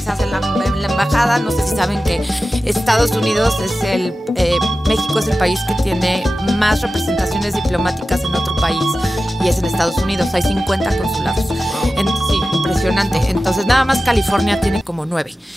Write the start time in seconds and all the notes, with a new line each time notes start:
Already playing: G1
0.09 snare, low agogo
0.19 C#4 B4, kick, shekere
0.32 G1 D4, snare
0.42 D5, low agogo, shekere
0.55 B3, snare
0.65 D2 B3, kick, shekere
0.79 snare
0.88 A3 C#5, snare, low agogo, shekere
1.02 D3
1.12 D4, kick, shekere
1.25 snare, low agogo
1.35 E4 B4, shekere
1.48 D2 E4, snare
1.58 kick, snare, low agogo, shekere
1.71 A3
1.82 D2, shekere
1.95 snare, low agogo
2.05 C#4 A4, kick, shekere
2.18 B1 D4, snare
2.29 snare, low agogo, shekere
2.42 B3, snare
2.52 A1 B3, kick, shekere
2.66 snare
2.75 A3, snare, low agogo, shekere
2.88 A2 G#4
2.99 D4 A4, kick, shekere
3.11 B4, snare, low agogo
3.22 E4 C#5, shekere
3.35 A1 D5, snare
3.44 C#5, kick, snare, low agogo, shekere
3.58 A3 B4
3.68 A1 A4, shekere
3.81 G4, snare, low agogo
3.92 B3 A4
4.05 C#4
4.28 B3
4.38 D2 B3, muted clean electric guitar stroke, kick, shekere
4.51 C#6, shekere
4.61 A3 C#6, snare, low agogo, shekere
4.85 D4 C#6, kick, snare, shekere
4.97 C#6, snare, low agogo
5.09 D3 E4 C#6, shekere
5.21 D2 D5, muted steel-string acoustic guitar stroke
5.31 A1 A4, kick, snare, low agogo, shekere
5.45 A3 A5, shekere
5.55 G5, shekere
5.67 A5, snare, low agogo
5.78 C#4, kick, shekere
5.92 E4 A5, snare
6.01 A5, snare, low agogo, shekere
6.14 C#4 A5, shekere
6.25 E1 C#4 G4, kick, shekere
6.38 G5, shekere
6.47 B3 G5, snare, low agogo, shekere
6.62 G5
6.71 D4 G5, kick, shekere
6.84 G5, snare, low agogo
6.94 E2 E4 G5, shekere
7.08 E1 E4 E5
7.18 E1 A4, kick, snare, low agogo, shekere
7.31 A3 A5, shekere
7.41 muted clean electric guitar stroke, shekere
7.53 A5, snare, low agogo
7.65 C#4, kick, shekere
7.78 E4 A5
7.87 low agogo, shekere
8.01 C#4, muted clean electric guitar stroke, shekere
8.11 D2 B3 C#5, kick, shekere
8.24 C#6, shekere
8.34 A3 C#6, snare, low agogo, shekere
8.48 C#6
8.57 C#6, muted steel-string acoustic guitar stroke, kick, snare, shekere
8.70 C#6, snare, low agogo
8.81 D3 E4 C#6, shekere
8.94 B1 E4 F#5
9.03 A1 A4, kick, snare, low agogo, shekere
9.17 A3 A5, shekere
9.28 A5, shekere
9.40 A5, snare, low agogo
9.51 C#4, kick, shekere
9.64 E4 A5, snare
9.74 A5, snare, low agogo
9.87 C#4 A5, shekere
9.97 E1 C#4 G4, kick, shekere
10.10 G5, shekere
10.20 B3 G5, snare, low agogo, shekere
10.34 G5
10.44 D4 G5, kick, shekere
10.57 G5, snare, low agogo
10.67 E2 G5, shekere
10.79 E1 E4 E5, snare, shekere
10.90 E1 A4, kick, snare, low agogo, shekere
11.03 A3 A5, shekere
11.14 A5, shekere
11.26 A5, snare, low agogo, shekere
11.37 A3, kick, shekere
11.50 E4 A5, snare, shekere
11.59 A5, low agogo, shekere
11.73 C#4 A5, shekere
11.83 D2 B3 C#5, kick, shekere
11.96 C#6, shekere
12.07 A3 C#6, snare, low agogo, shekere
12.20 C#6
12.29 D4 C#6, kick, shekere
12.42 C#6, snare, low agogo
12.52 D3 E4 C#6, shekere
12.65 D2 E4 F#5
12.76 A1 A4, kick, snare, low agogo, shekere
12.89 A3 A5, shekere
13.00 A5, shekere
13.11 A5, snare, low agogo
13.22 C#4, kick, shekere
13.35 E4, muted clean electric guitar stroke, snare
13.45 A5, snare, low agogo, shekere
13.58 C#4 A5, shekere
13.68 E1 C#4 G4, kick, shekere
13.82 shekere
13.92 B3 G5, snare, low agogo, shekere
14.06 G5
14.15 G5, kick, shekere
14.28 G5, snare, low agogo
14.38 E2 E4 G5, shekere
14.51 E1 E4 E5, snare
14.62 E1 A4, kick, snare, low agogo, shekere
14.75 A3 A5, shekere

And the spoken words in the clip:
se hace en la, en la embajada. No sé si saben que Estados Unidos es el, eh, México es el país que tiene más representaciones diplomáticas en otro país y es en Estados Unidos. Hay 50 consulados. En- sí, impresionante. Entonces, nada más California tiene como nueve.